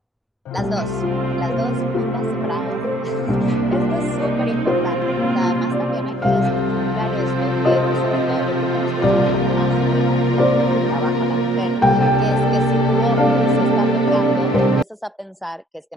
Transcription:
0.45 C3 C4
0.51 F4 A4
0.56 C2 C3 A3 F4
1.03 C4 F4
1.49 A#3 C5
1.94 A3 C4 F4
2.39 G3 A3
2.83 A3 C5
3.10 C3
3.14 D4
3.19 F4
3.23 A#4
3.28 C2 A#3 D4
3.72 D4 F4
4.18 D#4 D5
4.67 C4 F4 C5
5.17 A#3
5.72 D5
6.22 C2 C3 F3 C4 F4 A4 F5
6.72 A4
7.19 F4
7.65 F4 A4 C5 D#5
8.12 C4
8.57 A4
9.02 C2 C3 A#3 A#4 D5
9.49 C5
9.94 F4
10.38 F4 C5 D5
10.87 C4
11.81 C2 C3 G3 D4 A4 G5
12.28 A4
12.73 D4
13.17 D4 A4 D5 F5
13.62 A#3
14.07 A4 D5
14.53 C2 C3 D#3 C4 G4 C5

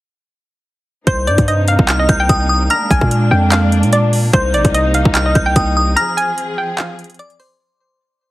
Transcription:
1.07 C2 C3 A#3 D#4 C5 G6, kick, closed hi-hat
1.27 G2 D5, closed hi-hat
1.38 G2, kick, closed hi-hat
1.48 D#5, closed hi-hat
1.68 F5, closed hi-hat
1.79 C2, kick
1.88 F6, clap, closed hi-hat
1.99 D#5
2.09 C2 G6, kick, closed hi-hat
2.20 G5
2.29 C2 D#6, kick, closed hi-hat
2.49 D#6
2.70 G#3 D4 A#5 F6, closed hi-hat
2.91 A#1 G#5, kick, closed hi-hat
3.01 A#2, kick
3.11 closed hi-hat
3.31 F2 G5
3.52 F5, clap, closed hi-hat
3.72 closed hi-hat
3.83 A#2, closed hi-hat
3.93 D5, closed hi-hat
4.13 open hi-hat
4.33 C2 C3 D#4 C5 G6, kick, closed hi-hat
4.54 A#1 D5, closed hi-hat
4.65 C2, kick, closed hi-hat
4.74 D#5, closed hi-hat
4.94 F5, closed hi-hat
5.05 C2, kick
5.15 F6, clap, closed hi-hat
5.26 D#5
5.35 C2 G6, kick, closed hi-hat
5.46 G5
5.56 C2 D#6, kick, closed hi-hat
5.77 D#6
5.96 F3 C4 G#4 A#5 F6, closed hi-hat
6.17 G#5, closed hi-hat
6.38 closed hi-hat
6.58 G5
6.78 F5, clap, closed hi-hat
6.99 closed hi-hat
7.04 closed hi-hat
7.10 closed hi-hat
7.14 closed hi-hat
7.19 D5 D6, closed hi-hat
7.30 closed hi-hat
7.40 C5 C6, open hi-hat

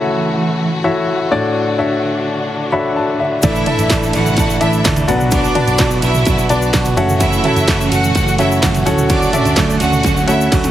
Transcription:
Already playing: C#3 E3 A3 E4 F#4 A4 C#5 E5
0.84 E4 F#4 A4 C#5 E5
1.31 A2 D3 D4 F#4 A4 C#5 D5
1.78 D4 F#4 A4 C#5 E5
2.72 D4 F#4 A4 C#5 E5 B5
2.96 A5
3.20 E5
3.43 A1 A2 D3 E3 A3 D4 E4 A4 D5 E5, kick, ride, shaker
3.55 shaker
3.66 E3 A3 D4 E4 A4 D5 E5, floor tom, ride
3.79 A1, ride, shaker
3.90 A1 A2 D3 E3 A3 D4 A4, kick, snare, clap, ride, shaker
4.03 shaker
4.13 A1 E3 A3 D4 F#4 A4 F#5, ride, shaker
4.26 floor tom, shaker
4.37 A1 E3 A3 D4 A4, kick, ride, shaker
4.50 shaker
4.61 A1 E3 A3 D4 E4 A4 D5 E5, ride, shaker
4.73 shaker
4.85 D2 A2 D3 E3 A3 D4 A4, kick, snare, clap, ride, shaker
4.96 floor tom, ride, shaker
5.08 B1 B2 F#3 B3 D4 F#4 B4 D5 F#5, ride, shaker
5.20 floor tom, shaker
5.31 D4 D5, kick, ride, shaker
5.45 shaker
5.55 B3 D4 F#4 B4 D5 A5, floor tom, ride
5.67 B1, ride, shaker
5.78 B1 B2 F#3 B3 D4 F#4, kick, snare, clap, ride, shaker
5.91 shaker
6.02 B1 B3 D4 E4 F#4 E5, ride, shaker
6.14 floor tom, shaker
6.25 B1 F#3 B3 D4 F#4, kick, ride, shaker
6.38 shaker
6.49 B1 B3 D4 F#4 B4 D5 A5, ride, shaker
6.62 shaker
6.73 B1 B2 F#3 B3 D4 F#4, kick, snare, clap, ride, shaker
6.85 floor tom, ride, shaker
6.97 F#1 F#2 C#3 E3 A3 C#4 F#4 A4 C#5 E5 F#5, ride, shaker
7.09 floor tom, shaker
7.20 E4 E5, kick, ride, shaker
7.33 shaker
7.44 E3 A3 C#4 F#4 A4 C#5 E5 A5, floor tom, ride
7.56 F#1, ride, shaker
7.68 F#1 F#2 C#3 E3 A3 C#4 F#4, kick, snare, clap, ride, shaker
7.81 shaker
7.91 F#1 E3 A3 C#4 F#4 F#5, ride, shaker
8.04 floor tom, shaker
8.14 F#1 E3 A3 C#4 F#4, kick, ride, shaker
8.28 shaker
8.38 F#1 E3 A3 C#4 E4 F#4 A4 C#5 E5 F#5, ride, shaker
8.52 shaker
8.62 F#1 F#2 C#3 E3 A3 C#4 F#4, kick, snare, clap, ride, shaker
8.74 floor tom, ride, shaker
8.85 D2 A2 D3 F#3 A3 C#4 F#4 A4 C#5 F#5, ride, shaker
8.98 floor tom, shaker
9.09 D4 D5, kick, ride, shaker
9.22 shaker
9.33 A3 C#4 F#4 A4 D5 E5, floor tom, ride, shaker
9.45 D2, ride, shaker
9.56 D2 D3 F#3 A3 C#4 F#4, kick, snare, clap, ride, shaker
9.70 shaker
9.80 D2 A3 C#4 F#4 F#5, ride, shaker
9.92 floor tom, shaker
10.03 D2 F#3 A3 C#4 F#4, kick, ride, shaker
10.17 shaker
10.27 D2 A3 C#4 E4 F#4 A4 C#5 E5 F#5, ride, shaker
10.41 shaker
10.52 D2 D3 F#3 A3 C#4 F#4, kick, snare, ride, shaker
10.64 high tom, ride, shaker

